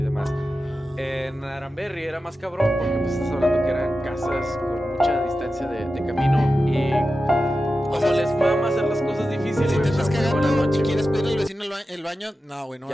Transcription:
0.00 2.57 F#1 soft
0.00 2.60 C#2 soft
0.00 1.17 F#4 soft
0.00 2.62 G#4 medium
0.17 2.56 E5 soft
0.17 2.57 C#6 soft
0.23 2.59 F#6 soft
0.23 2.61 A6 soft
2.60 6.13 A#1 soft
2.60 3.42 C#5 medium
2.82 3.14 F2 soft
3.01 3.34 F3 soft
3.21 3.54 C#4 soft
3.42 3.75 F4 soft
3.42 4.99 D#5 medium
3.62 3.94 C5 soft
3.82 4.13 F4 soft
4.02 4.33 C5 soft
4.22 4.53 F4 soft
4.22 4.99 F5 soft
4.22 6.14 C#6 soft
4.29 6.16 F6 soft
4.29 6.17 C7 soft
4.42 4.73 C5 soft
4.62 4.92 F4 soft
4.81 5.12 C5 soft
5.00 5.31 F4 soft
5.00 6.17 F5 medium
5.21 5.51 C5 soft
5.41 5.71 F4 soft
5.60 5.90 C#4 soft
5.80 6.09 F2 soft
5.99 6.17 F3 soft
6.18 9.54 C#2 soft
6.18 6.93 G5 medium
6.38 6.67 G#2 soft
6.57 6.86 F3 soft
6.75 7.04 C#4 soft
6.92 7.22 D#4 soft
6.92 7.29 G#5 medium
7.12 7.41 G#4 soft
7.29 7.59 F4 soft
7.29 8.04 F5 medium
7.67 7.97 F4 soft
7.86 8.16 G#4 soft
8.02 8.34 F4 soft
8.02 8.41 D#5 medium
8.23 8.53 G#4 soft
8.41 8.72 F4 soft
8.41 9.56 C#5 medium
8.62 8.92 G#4 soft
8.81 9.12 D#4 soft
9.01 9.31 C#4 soft
9.19 9.50 G#2 soft
9.40 9.58 F3 soft
9.57 11.47 G1 soft
9.57 10.30 A#4 medium
9.76 10.05 D2 soft
9.94 10.23 G3 soft
10.14 10.42 A#3 soft
10.31 10.60 D4 soft
10.31 11.47 C5 medium
10.50 10.78 A4 soft
10.67 10.96 G4 soft
10.86 11.15 A4 soft
11.06 11.35 G4 soft
11.24 11.47 A4 soft
11.41 11.47 G4 soft

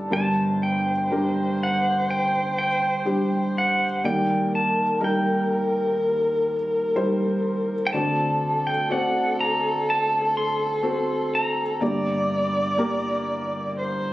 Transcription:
0.00 0.11 G3 medium
0.00 0.11 D4 medium
0.00 0.12 A4 medium
0.00 0.12 D5 medium
0.00 0.12 A5 medium
0.09 4.00 G1 medium
0.09 4.00 G2 soft
0.09 0.89 G3 medium
0.09 0.89 D4 medium
0.09 0.90 A#4 medium
0.09 4.05 C5 medium
0.13 0.63 A5 loud
0.63 1.63 G5 medium
1.11 2.66 G3 medium
1.11 2.66 D4 medium
1.11 2.66 A#4 medium
1.63 2.10 F#5 medium
2.10 2.55 G5 medium
2.58 3.51 G5 medium
3.05 3.83 G3 medium
3.05 3.83 D4 medium
3.05 3.83 G4 medium
3.58 4.05 F#5 medium
4.04 7.89 D#2 medium
4.04 7.89 D#3 medium
4.04 4.81 G3 medium
4.04 4.81 D#4 medium
4.04 7.92 A#4 loud
4.04 4.82 D5 medium
4.04 4.54 G5 medium
4.55 4.99 A5 medium
5.00 6.55 G3 medium
5.00 6.55 D#4 medium
5.00 6.55 A#4 medium
5.04 5.96 G5 medium
6.96 7.73 G3 medium
6.96 7.73 D#4 medium
6.96 7.73 C5 medium
7.87 11.82 A4 loud
7.87 7.92 G5 medium
7.93 11.78 D2 medium
7.93 11.78 D3 medium
7.93 8.69 C4 medium
7.93 8.69 F#4 medium
7.93 8.70 D5 medium
7.93 8.66 A5 loud
8.67 8.88 G5 medium
8.90 10.44 C4 medium
8.90 10.44 F#4 medium
8.90 10.44 D5 medium
8.90 9.35 F#5 medium
9.41 9.84 A#5 loud
9.90 10.37 A5 medium
10.37 11.30 C6 medium
10.83 11.61 C4 medium
10.83 11.61 F#4 medium
10.83 11.61 A4 medium
11.35 13.26 A#5 medium
11.80 14.12 G1 soft
11.80 14.12 G2 soft
11.80 12.59 A#3 medium
11.80 12.59 G4 medium
11.80 13.77 D5 loud
11.80 12.59 D5 medium
12.78 14.12 A#3 medium
12.78 14.12 G4 medium
12.78 14.12 A#4 medium
13.78 14.12 C5 loud

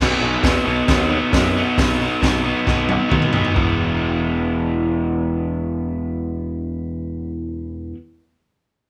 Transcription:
0.00 0.13 B1 medium
0.00 0.20 B2 medium
0.00 0.21 F#3 loud
0.00 0.22 B3 loud
0.00 0.23 D#4 loud
0.20 0.36 B1 medium
0.20 0.42 B2 medium
0.20 0.43 F#3 medium
0.20 0.43 B3 medium
0.20 0.44 D#4 loud
0.42 0.58 E2 medium
0.42 0.63 B2 loud
0.42 0.65 F#3 loud
0.42 0.65 B3 loud
0.42 0.66 D#4 loud
0.42 kick loud
0.42 snare loud
0.42 open hi-hat medium
0.64 0.81 B1 medium
0.64 0.86 B2 medium
0.64 0.86 F#3 medium
0.64 0.88 B3 medium
0.64 0.88 D#4 medium
0.87 1.18 D#2 medium
0.87 1.08 B2 medium
0.87 1.09 F#3 medium
0.87 1.11 B3 loud
0.87 1.11 D#4 loud
0.87 kick loud
0.87 snare loud
0.87 open hi-hat soft
1.09 1.30 B2 medium
1.09 1.30 F#3 medium
1.09 1.32 B3 loud
1.09 1.33 D#4 medium
1.31 1.62 F#2 medium
1.31 1.53 B2 medium
1.31 1.54 F#3 medium
1.31 1.56 B3 medium
1.31 1.56 D#4 loud
1.31 kick loud
1.31 snare loud
1.31 open hi-hat medium
1.55 1.76 B2 medium
1.55 1.77 F#3 medium
1.55 1.77 B3 medium
1.55 1.79 D#4 medium
1.77 2.07 B1 medium
1.77 1.97 B2 medium
1.77 1.99 F#3 medium
1.77 1.99 B3 loud
1.77 2.01 D#4 loud
1.77 kick loud
1.77 snare loud
1.77 open hi-hat medium
1.99 2.19 B2 medium
1.99 2.21 F#3 medium
1.99 2.21 B3 medium
1.99 2.22 D#4 loud
2.21 2.52 B1 medium
2.21 2.42 B2 medium
2.21 2.43 F#3 medium
2.21 2.44 B3 medium
2.21 2.45 D#4 loud
2.21 kick loud
2.21 snare loud
2.21 open hi-hat medium
2.43 2.65 B2 medium
2.43 2.67 F#3 medium
2.43 2.67 B3 medium
2.43 2.68 D#4 medium
2.66 2.97 B1 loud
2.66 2.87 B2 medium
2.66 2.88 F#3 medium
2.66 2.89 B3 loud
2.66 2.90 D#4 loud
2.66 kick loud
2.66 snare medium
2.89 3.07 B2 medium
2.89 3.08 F#3 medium
2.89 3.10 B3 medium
2.89 3.10 D#4 medium
2.89 high tom medium
3.09 3.41 B1 medium
3.09 3.30 B2 medium
3.09 3.31 F#3 medium
3.09 3.31 B3 loud
3.09 3.33 D#4 medium
3.09 kick loud
3.09 mid tom medium
3.22 mid tom medium
3.31 3.52 B2 medium
3.31 3.53 F#3 medium
3.31 3.54 B3 medium
3.31 3.55 D#4 medium
3.31 floor tom medium
3.45 floor tom medium
3.52 7.93 E3 medium
3.52 7.94 G#3 medium
3.52 7.96 B3 medium
3.52 7.97 E4 medium
3.56 7.93 E1 medium
3.56 kick loud

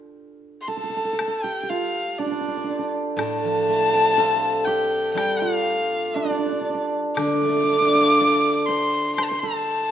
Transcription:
0.00 0.36 F4 medium
0.00 0.26 G4 medium
0.61 0.69 C6 medium
0.67 0.77 A4 medium
0.67 1.45 A5 medium
0.77 0.83 A4 medium
0.84 0.89 A4 medium
0.90 0.96 A4 soft
0.97 1.04 A4 medium
1.05 1.13 A4 soft
1.13 1.20 A4 medium
1.19 1.27 A4 soft
1.19 high woodblock medium
1.28 3.19 A4 medium
1.43 1.63 G4 medium
1.43 1.71 G5 medium
1.63 4.67 G4 medium
1.69 5.07 F4 medium
1.69 2.20 F5 medium
2.18 2.25 D4 medium
2.18 2.94 D5 medium
2.26 2.31 D4 medium
2.31 2.40 D4 medium
2.41 2.48 D4 soft
2.48 2.57 D4 soft
2.57 2.63 D4 soft
2.64 2.69 D4 soft
2.70 2.79 D4 soft
2.79 6.15 D4 medium
3.17 6.16 A2 medium
3.17 4.17 A4 medium
3.17 4.66 A5 loud
3.17 high woodblock medium
3.44 5.42 F3 soft
3.69 5.67 A3 medium
3.93 5.92 C4 medium
4.18 6.17 F4 medium
4.18 7.10 A4 medium
4.65 5.16 G4 medium
4.65 5.14 G5 medium
5.15 8.18 G3 medium
5.15 8.30 G4 medium
5.15 5.40 G5 loud
5.15 high woodblock medium
5.39 8.79 F4 medium
5.39 6.16 F5 loud
6.14 6.24 D4 medium
6.14 6.92 D5 medium
6.14 low woodblock soft
6.25 6.30 D4 medium
6.30 6.38 D4 medium
6.38 6.46 D4 soft
6.46 6.52 D4 soft
6.52 6.60 D4 soft
6.61 6.69 D4 soft
6.69 6.74 D4 soft
6.74 9.91 D4 medium
7.15 9.91 D3 medium
7.15 7.26 D5 medium
7.15 8.67 D6 loud
7.15 high woodblock medium
7.27 7.34 D5 medium
7.34 7.41 D5 medium
7.42 9.44 A3 soft
7.42 7.49 D5 soft
7.49 7.56 D5 medium
7.57 7.63 D5 soft
7.63 7.72 D5 medium
7.69 9.68 D4 soft
7.69 7.80 D5 medium
7.81 7.87 D5 medium
7.87 7.94 D5 medium
7.95 9.91 F4 soft
7.95 8.01 D5 medium
8.01 8.21 D5 medium
8.21 9.91 A4 soft
8.21 9.91 D5 medium
8.66 9.18 C5 medium
8.66 9.15 C6 loud
9.16 9.31 C5 medium
9.16 9.26 C6 loud
9.16 high woodblock medium
9.24 9.30 A5 medium
9.28 9.91 C5 medium
9.28 9.41 C6 loud
9.40 9.91 A4 medium
9.40 9.91 A5 loud

